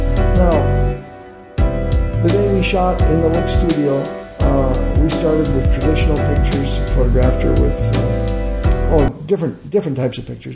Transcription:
Already playing: E1 G3 B3 C#4 E4
0.17 E1 G3 B3 E4 F#4, closed hi-hat, shaker
0.35 kick, closed hi-hat
0.52 F#1 G3 B3 E4 F#4, closed hi-hat, shaker
1.58 E1 G3 B3 C4 E4, kick, closed hi-hat
1.92 kick, closed hi-hat
2.13 A1
2.28 G3 B3 C4 E4, snare, clap, closed hi-hat
2.63 G1, closed hi-hat
2.99 E1 G3 B3 E4 F#4, kick, closed hi-hat
3.34 G3 B3 E4 F#4, closed hi-hat
3.54 kick
3.70 snare, clap, closed hi-hat
4.05 closed hi-hat
4.40 E1 G3 B3 C#4 E4, kick, closed hi-hat
4.74 closed hi-hat
4.95 G1, kick
5.11 G3 B3 C#4 E4, snare, clap, closed hi-hat
5.45 E1, closed hi-hat
5.65 kick
5.81 E1 G3 B3 E4 F#4, closed hi-hat
6.01 kick
6.16 F#1 G3 B3 E4 F#4, closed hi-hat
6.36 kick
6.52 G1, snare, clap, closed hi-hat
6.87 F#1, closed hi-hat
7.23 E1 G3 B3 C4 E4, kick, closed hi-hat
7.56 kick, closed hi-hat
7.78 A1
7.93 G3 B3 C4 E4, snare, clap, closed hi-hat
8.28 G1, closed hi-hat
8.63 E1 G3 B3 E4 F#4, kick, closed hi-hat
8.98 G3 B3 E4 F#4, closed hi-hat

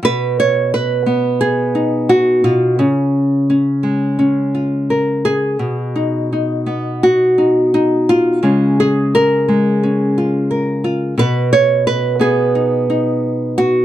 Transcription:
0.03 B2 B4
0.40 C#5
0.74 B4
1.06 B3
1.41 G#4
1.75 D#4
2.09 F#4
2.44 B2 F4
2.79 C#3 C#4
3.50 C#4
3.83 G#3
4.19 C#4
4.55 F4
4.90 A#4
5.25 G#4
5.59 B2
5.96 D#4
6.33 D#4
6.66 B3
7.03 F#4
7.38 D#4
7.74 D#4
8.09 F4
8.43 C#3 G#3 C#4
8.80 G#4
9.15 A#4
9.48 G#3
9.83 C#4
10.18 F4
10.51 A#4
10.84 F4
11.18 B2 B4
11.53 C#5
11.87 B4
12.19 B3 G#4
12.55 D#4
12.90 D#4
13.58 F#4

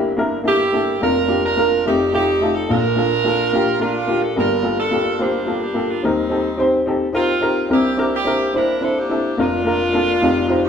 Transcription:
Already playing: G1 G2 A3 A#3 D4 E4 G4
0.16 A#3 D4 E4 A#4
0.44 A#3 D4 E4 G4 A4
0.72 A#3 D4 E4 A4
1.01 F1 F2 A#3 D4 F4 A#4
1.28 A#3 D4 F4 G4
1.45 D4 F4 A#4
1.56 A#3 D4 F4 A#4
1.86 F1 F2 A3 C4 D#4 F4 G4
2.13 A3 C4 D#4 F4 G4
2.41 A3 D#4 F4 A4
2.54 A4
2.69 A#1 A#2 A#3 D4 F4 A4 A#4
2.96 A#3 D4 F4 A4
3.24 A#3 D4 F4 A4
3.53 A#3 D4 F4 G4
3.79 A3 A#3 D4 F4 A#4
4.07 A#3 D4 F4 G4
4.21 A4
4.36 G1 G2 A#3 D4 F4 G4 A4 A#4
4.63 A#3 F4 G4 A4
4.79 D4 F4 A4
4.91 A#3 F4 G4 A4
5.19 A#3 D4 F4 G4 C5
5.46 A#3 F4 G4 A4
5.63 G4
5.74 A#3 F4 G4 A4
5.90 F4
6.03 D#2 D#3 G3 C4 D#4 G4 A#4
6.29 C4 D#4 G4 A4
6.57 C4 D#4 G4 C5
6.86 C4 D#4 G4 A4
7.13 A#3 C4 D#4 F4 G4 A#4
7.41 C4 D#4 G4 A#4
7.69 C2 C3 A#3 C4 D4 E4 G4 A#4
7.97 C4 D4 E4 G4 A#4
8.14 A#3 E4 G4
8.25 C4 D4 E4 A#4
8.53 C4 D4 E4 A#4 C5
8.81 C4 D4 E4 A4 C5
8.97 A#3 E4 G4
9.09 C4 D4 E4 A4
9.37 F1 F2 A#3 D4 F4 A#4
9.65 A#3 D4 F4 A#4
9.93 A#3 D4 F4 A4
10.21 F1 F2 D#4 F4 G4 A4
10.48 D#4 F4 G4 C5
10.64 C4 D#4 G4

